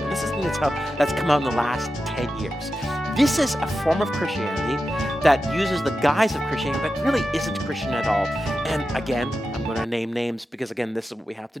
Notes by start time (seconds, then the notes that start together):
Already playing: D2 D3 F#3 A3
0.00 A3 D4 C#5
0.11 F#5, low agogo
0.20 G1 G2 G3 A3 D4 A4 D5, muted conga, shekere
0.31 A5, shekere
0.42 G1 G3 A3 B4 D5, muted conga, high conga, low agogo, shekere
0.53 D6, shekere
0.64 B2 D3 A4, high conga, shekere
0.75 G5, low agogo, shekere
0.86 C#3 D5, shekere
0.97 F#3 A4 A5
1.07 D2 D3 F#3 D4 F#4 D5, muted nylon-string guitar stroke, low agogo, shekere
1.19 F#5, shekere
1.30 A3 D5, low conga, shekere
1.40 D3 F#4 A5, shekere
1.51 F#3 D5, high conga, low agogo, shekere
1.62 D6, shekere
1.73 D2 F#3 D4 A4 D5, muted conga, shekere
1.84 F#5, low agogo, shekere
1.95 A1 A2 C#3 E4 C#5, muted conga, low conga, shekere
2.06 A5, shekere
2.17 A1 C#4 C#5, muted conga, high conga, low agogo, shekere
2.29 C#6, shekere
2.39 E3, high conga, shekere
2.51 F#5, low agogo, shekere
2.61 C#4 C#5, shekere
2.72 E4 A5, shekere
2.82 D2 D3 F#4 D5, muted conga, low agogo, shekere
2.95 F#5
3.04 A3 D5, shekere
3.15 A1 A4 A5
3.26 E3 D5, high conga, low agogo, shekere
3.38 D6
3.48 D2 F#3 A4 D5, muted conga, shekere
3.60 F#5, low agogo
3.69 G1 G2 G4 D5, muted conga, high conga, shekere
3.91 A3 D5, muted conga, low agogo, shekere
4.02 G2 B4 D6
4.13 D4 D5, high conga, shekere
4.24 G5, low agogo
4.35 G2 G3 A4 D5, shekere
4.46 A5
4.56 D2 D3 F#3 A3 D4 F#4 D5, muted conga, low agogo, shekere
4.68 F#5
4.78 A3 D5, shekere
4.88 A1 C#5 A5
4.99 D4 D5, high conga, low conga, low agogo, shekere
5.10 D6
5.21 C#2 F#3 D5, muted conga, shekere
5.32 F#5, low agogo
5.43 A1 A2 C#5 E5, muted conga, high conga, shekere
5.64 C#4 C#5, muted conga, low agogo, shekere
5.76 A2 C#6
5.87 B2 C#5, high conga, shekere
5.98 F#5, low agogo
6.08 A2 C#5, shekere
6.19 A5
6.29 D2 D3 A4, muted clean electric guitar stroke, low agogo, shekere
6.41 F#5
6.51 A3 D5, shekere
6.62 A1 C#5 A5
6.73 D4 D5, high conga, low agogo, shekere
6.84 D6
6.95 D2 F#3 D5, muted conga, shekere
7.06 F#5, low agogo
7.16 G1 G2 D5, muted conga, high conga, shekere
7.38 A3 D5, muted conga, low agogo, shekere
7.49 G2 D6
7.60 D4 D5, high conga, shekere
7.71 G5, low agogo
7.81 C#2 G3 D5 E5, shekere
7.92 A5
8.03 D2 D3 D5, low agogo, shekere
8.14 F#5
8.25 A3 D5, shekere
8.36 A1 A5
8.46 D5, muted nylon-string guitar stroke, high conga, low conga, low agogo, shekere
8.58 D6
8.67 C#2 F#3 A4 D5, muted conga, shekere
8.80 F#5, low agogo
8.89 A1 A2 C#5, muted conga, high conga, shekere
9.11 C#4 C#5, muted conga, low agogo, shekere
9.22 A2 C#6
9.32 E4 C#5, high conga, shekere
9.44 F#5, high conga, low agogo
9.54 C#2 E3 C#5, low conga, shekere
9.65 A5, low conga
9.76 D2 D3 F#4 D5, low agogo, shekere